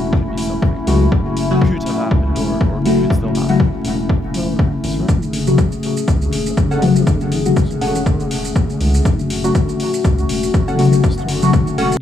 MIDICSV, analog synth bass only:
0, 0, Header, 1, 2, 480
1, 0, Start_track
1, 0, Key_signature, 3, "minor"
1, 0, Tempo, 495868
1, 1083, Time_signature, 4, 2, 24, 8
1, 11588, End_track
2, 0, Start_track
2, 0, Title_t, "Analog synth bass"
2, 0, Program_c, 0, 38
2, 0, Note_on_c, 0, 28, 88
2, 568, Note_off_c, 0, 28, 0
2, 843, Note_on_c, 0, 37, 97
2, 1039, Note_off_c, 0, 37, 0
2, 1083, Note_on_c, 0, 30, 96
2, 1528, Note_off_c, 0, 30, 0
2, 2044, Note_on_c, 0, 37, 82
2, 2240, Note_off_c, 0, 37, 0
2, 2284, Note_on_c, 0, 28, 86
2, 2479, Note_off_c, 0, 28, 0
2, 2523, Note_on_c, 0, 30, 92
2, 2968, Note_off_c, 0, 30, 0
2, 3004, Note_on_c, 0, 30, 97
2, 3448, Note_off_c, 0, 30, 0
2, 3723, Note_on_c, 0, 28, 87
2, 4408, Note_off_c, 0, 28, 0
2, 4682, Note_on_c, 0, 32, 94
2, 4879, Note_off_c, 0, 32, 0
2, 4923, Note_on_c, 0, 30, 98
2, 5368, Note_off_c, 0, 30, 0
2, 5883, Note_on_c, 0, 37, 80
2, 6079, Note_off_c, 0, 37, 0
2, 6122, Note_on_c, 0, 28, 85
2, 6319, Note_off_c, 0, 28, 0
2, 6363, Note_on_c, 0, 30, 92
2, 6808, Note_off_c, 0, 30, 0
2, 6843, Note_on_c, 0, 30, 101
2, 7288, Note_off_c, 0, 30, 0
2, 7562, Note_on_c, 0, 28, 87
2, 8248, Note_off_c, 0, 28, 0
2, 8523, Note_on_c, 0, 37, 97
2, 8719, Note_off_c, 0, 37, 0
2, 8764, Note_on_c, 0, 30, 102
2, 9208, Note_off_c, 0, 30, 0
2, 9724, Note_on_c, 0, 37, 81
2, 9920, Note_off_c, 0, 37, 0
2, 9963, Note_on_c, 0, 28, 85
2, 10159, Note_off_c, 0, 28, 0
2, 10204, Note_on_c, 0, 30, 91
2, 10648, Note_off_c, 0, 30, 0
2, 10684, Note_on_c, 0, 30, 97
2, 11129, Note_off_c, 0, 30, 0
2, 11404, Note_on_c, 0, 28, 89
2, 11588, Note_off_c, 0, 28, 0
2, 11588, End_track
0, 0, End_of_file